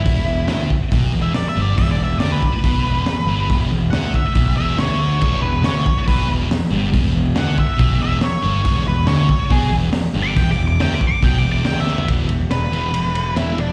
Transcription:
Already playing: E4
0.04 E1 E2, kick, open hi-hat
0.27 E1 E2
0.47 D2 D3, snare, open hi-hat
0.70 kick
0.92 B1 B2, kick, open hi-hat
1.13 E1 E2
1.22 E5
1.34 D5, muted picked electric bass stroke, muted distorted electric guitar stroke, snare, open hi-hat
1.49 E5
1.56 G1 G2
1.61 D5
1.77 E1 E2 E5, kick, open hi-hat
1.91 D5
1.99 E1 E2
2.04 E5
2.18 D2 D3 D5, snare, open hi-hat
2.32 B4
2.42 kick
2.63 B1 B2, kick, open hi-hat
2.83 E1 E2
3.04 muted picked electric bass stroke, muted distorted electric guitar stroke, snare, open hi-hat
3.25 G1 G2
3.49 E1 E2, kick, open hi-hat
3.70 E1 E2
3.90 D2 D3 F#5, snare, open hi-hat
4.14 E5, kick
4.35 B1 B2, kick, open hi-hat
4.56 E1 E2 E5
4.78 D2 D3 C#5, snare, open hi-hat
5.21 E1 E2, kick, crash
5.42 E1 E2 B4
5.62 D2 D3 C#5, snare, open hi-hat
5.86 kick
6.08 B1 B2 B4, kick, open hi-hat
6.28 E1 E2
6.49 muted picked electric bass stroke, muted distorted electric guitar stroke, snare, open hi-hat
6.70 G1 G2
6.92 E1 E2, kick, open hi-hat
7.14 E1 E2
7.35 D2 D3 F#5, snare, open hi-hat
7.58 E5, kick
7.77 B1 B2, kick, open hi-hat
7.99 E1 E2 E5
8.21 C#5, muted distorted electric guitar stroke, muted picked electric bass stroke, snare, open hi-hat
8.42 G1 G2
8.64 E1 E2, kick, open hi-hat
8.85 E1 E2 B4
9.07 D2 D3 C#5, snare, open hi-hat
9.29 kick
9.49 B1 B2 G#4, kick, open hi-hat
9.71 E1 E2
9.92 muted distorted electric guitar stroke, muted picked electric bass stroke, snare, open hi-hat
10.14 G1 G2
10.23 D6
10.36 E1 E2 G5, kick, open hi-hat
10.51 D6
10.57 E1 E2
10.68 D6
10.79 D2 D3 G5, snare, open hi-hat
10.94 D6
11.01 kick
11.08 D6
11.23 B1 B2 G5, kick, open hi-hat
11.38 D6
11.43 E1 E2
11.52 D6
11.64 D2 D3 G5, snare, open hi-hat
11.80 E5
11.87 snare
11.98 floor tom
12.08 E1 E2 B2 E3, kick, ride
12.28 E1, ride
12.50 E1 B4, snare, ride
12.71 E1 E2 B2 E3, ride
12.93 E1, ride
13.15 E1, ride
13.35 E1 E2 B2 E3 E4, snare, ride
13.57 E1 D4, ride

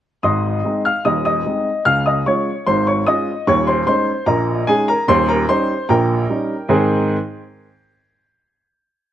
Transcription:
0.23 G#1 G#2 D#5 C6 D#6
0.65 G#3 C4 D#4
0.85 F5 F6
1.05 D#1 D#2 D#5 D#6
1.25 D#5 D#6
1.46 G#3 C4 D#4
1.85 C#2 C#3 F5 F6
2.06 D#5 D#6
2.26 G#3 C#4 F4 C#5 C#6
2.67 G#1 G#2 C5 C6
2.87 C#5 C#6
3.07 G#3 C#4 F4 D#5 D#6
3.47 D#1 D#2 C#5 C#6
3.67 C5 C6
3.87 G#3 C#4 D#4 C5 C6
4.26 A#1 A#2 A#4 D#5 A#5
4.67 G#3 C#4 D#4 G#4 G#5
4.88 A#4 A#5
5.08 D#1 D#2 C5 C6
5.29 A#4 A#5
5.49 G3 C#4 D#4 C5 C6
5.89 A#1 A#2 A#4 G5 A#5
6.30 G3 C#4 D#4
6.69 G#2 D#3 C4 D#4 G#4 C5 G#5

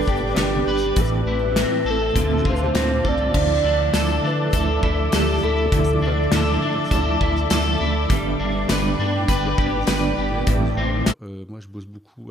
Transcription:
Already playing: G3 D4 A4 B4 D5 G5 D6
0.08 G1 G3 B3 D4 G4, kick
0.36 G1 D3 G3 B3 D4, snare, closed hi-hat
0.41 D4
0.67 G1 G3 B3 D4 G4 B4
0.96 A1 A2 E3 A3 C4 E4 E5 A5 E6, kick, closed hi-hat
1.01 B4
1.25 A1 A3 C4 E4
1.56 E3 A3 C4 E4, snare, closed hi-hat
1.85 A1 C4 E4 A4
1.89 A3 A4
2.15 D2 D3 A3 C4 F4 C5 F5 D6, kick, closed hi-hat
2.20 A4
2.45 D2 A3 C4 F4 C5, kick
2.54 B4
2.63 C5
2.75 D2 D3 A3 C4 F4, snare, closed hi-hat
3.04 C2 A3 C4 F4 A4, kick
3.09 D5
3.34 D2 D3 F3 A3 E4 A4 D5 E5 D6, kick, crash
3.64 D2 A3 D4 E4
3.68 F3
3.94 D2 D3 F3 A3 E4 A4, snare, closed hi-hat, tambourine
4.23 D3 F3 A3 D4 E4 B4
4.53 D2 D3 F3 A3 E4 A4, kick, closed hi-hat
4.82 D2 F3 A3 E4, kick
5.12 D2 D3 F3 A3 E4 G4 A4, snare, closed hi-hat, tambourine
5.42 D2 F3 A3 E4 A4
5.72 D2 D3 F3 A3 E4, kick, closed hi-hat
6.02 D2 A3 D4 E4
6.32 D2 D3 F3 A3 E4 A4, snare, closed hi-hat, tambourine
6.61 D3 F3 A3 D4 E4
6.91 D2 D3 F3 A3 E4 A4, kick, closed hi-hat
7.20 D2 A3 E4, kick
7.25 F3
7.50 D2 D3 F3 A3 E4 A4, snare, closed hi-hat, tambourine
7.80 D2 F3 A3 E4
8.09 G1 G2 D3 G3 B3 D4 B4 D5 G5, kick, closed hi-hat
8.40 G1 G3 B3 D4
8.69 G1 G2 D3 G3 B3 D4 B4, snare, closed hi-hat, tambourine
8.99 G2 G3 B3 D4
9.28 G1 D3 G3 B3 D4 B4, kick, closed hi-hat
9.58 G1 G3 B3 D4 G4, kick
9.87 G1 G2 D3 G3 B3 D4 B4, snare, closed hi-hat, tambourine
10.17 G1 G3 B3 D4 G4
10.46 A1 A2 E3 A3 C4 E4 C5 E5 A5 E6, kick, closed hi-hat
10.77 A1 A3 C4 E4
11.06 A1 A2 E3 A3 C4 E4 A4, snare, closed hi-hat, tambourine

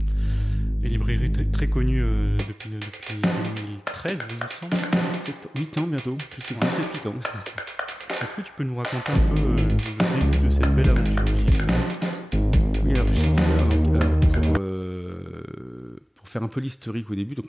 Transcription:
Already playing: G#1
2.39 kick, closed hi-hat
2.60 closed hi-hat
2.82 closed hi-hat
2.93 closed hi-hat
3.03 closed hi-hat
3.06 closed hi-hat
3.10 closed hi-hat
3.24 snare, closed hi-hat
3.45 closed hi-hat
3.57 closed hi-hat
3.87 finger snap, closed hi-hat
4.08 kick, closed hi-hat
4.20 finger snap
4.29 closed hi-hat
4.41 finger snap
4.50 closed hi-hat
4.62 closed hi-hat
4.72 kick, snare, closed hi-hat
4.76 closed hi-hat
4.79 closed hi-hat
4.83 finger snap
4.93 snare, closed hi-hat
5.14 closed hi-hat
5.26 closed hi-hat
5.56 closed hi-hat
5.77 kick, closed hi-hat
5.98 closed hi-hat
6.19 closed hi-hat
6.31 closed hi-hat
6.41 closed hi-hat
6.44 closed hi-hat
6.48 closed hi-hat
6.62 snare, closed hi-hat
6.83 closed hi-hat
6.95 closed hi-hat
7.25 finger snap, closed hi-hat
7.46 kick, closed hi-hat
7.58 finger snap
7.67 closed hi-hat
7.79 finger snap
7.88 closed hi-hat
8.00 closed hi-hat
8.10 kick, snare, closed hi-hat
8.13 closed hi-hat
8.16 closed hi-hat
8.21 finger snap
8.85 snare
9.06 snare
9.15 G#1, kick, closed hi-hat
9.36 closed hi-hat
9.58 closed hi-hat
9.70 closed hi-hat
9.79 closed hi-hat
9.83 closed hi-hat
9.86 closed hi-hat
10.00 snare, closed hi-hat
10.21 C#2, closed hi-hat
10.33 closed hi-hat
10.63 finger snap, closed hi-hat
10.84 G#1, kick, closed hi-hat
10.96 finger snap
11.06 closed hi-hat
11.17 finger snap
11.27 closed hi-hat
11.39 closed hi-hat
11.48 kick, closed hi-hat
11.52 closed hi-hat
11.55 closed hi-hat
11.60 finger snap
11.69 B1, snare, closed hi-hat
11.90 closed hi-hat
12.02 snare, closed hi-hat
12.32 G#1, closed hi-hat
12.53 kick, closed hi-hat
12.74 closed hi-hat
12.95 closed hi-hat
13.07 closed hi-hat
13.16 D#2, closed hi-hat
13.20 closed hi-hat
13.24 closed hi-hat
13.38 snare, closed hi-hat
13.59 closed hi-hat
13.71 closed hi-hat
14.01 finger snap, closed hi-hat
14.22 kick, closed hi-hat
14.34 finger snap
14.43 closed hi-hat

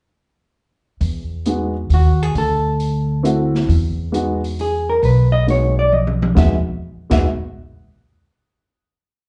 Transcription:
1.01 E2, kick, open hi-hat
1.46 G#3 B3 D#4 F#4, closed hi-hat
1.90 D#2, open hi-hat
1.94 F#4
2.23 G#4
2.35 D2 A4, kick, open hi-hat
2.80 open hi-hat
3.23 A3 C4 E4 F#4, closed hi-hat
3.55 snare
3.68 E2, kick, open hi-hat
4.12 G#3 B3 D#4 F#4, closed hi-hat
4.44 open hi-hat
4.59 G#4, open hi-hat
4.90 A#4
5.03 B1 B4, kick, open hi-hat
5.32 D#5
5.47 G#3 B3 D#4 F#4 C#5, open hi-hat
5.79 D5
5.93 D#5, high tom
6.07 high tom
6.22 high tom
6.35 E2 G#3 B3 D#4 F#4 E5, kick, snare
7.10 E2 G#3 B3 D#4 F#4 E5, kick, snare, crash

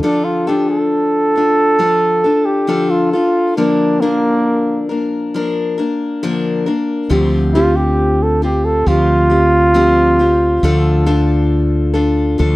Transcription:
0.03 D3 F3 D4 F4 A4
0.24 F4
0.47 D3 F3 D4 F4 G4 A4
0.70 A4
1.36 D4 F4 A4
1.79 F3 D4 F4 A4
2.24 D4 F4 A4
2.45 G4
2.67 D3 F3 D4 F4 A4
2.90 F4
3.12 D4 F4 A4
3.57 D3 F3 A#3 D4 A#4
4.00 D3 F3 A#3 D4 A#4
4.89 A#3 D4 A#4
5.34 F3 A#3 D4 A#4
5.78 A#3 D4 A#4
6.23 D3 F3 A#3 D4 A#4
6.66 A#3 D4 A#4
7.09 D2 D3 F3 C4 F4 G4
7.54 D3 F3 C4 F4 G4
7.76 G4
8.23 A4
8.42 C4 F4 G4
8.65 A4
8.86 D2 F3 C4 F4 G4
9.30 C4 F4 G4
9.74 D3 F3 C4 F4 G4
10.19 C4 F4 G4
10.63 D2 D3 F3 D4 F4 A4
11.06 D3 F3 D4 F4 A4
11.94 D4 F4 A4
12.38 D2 F3 D4 F4 A4

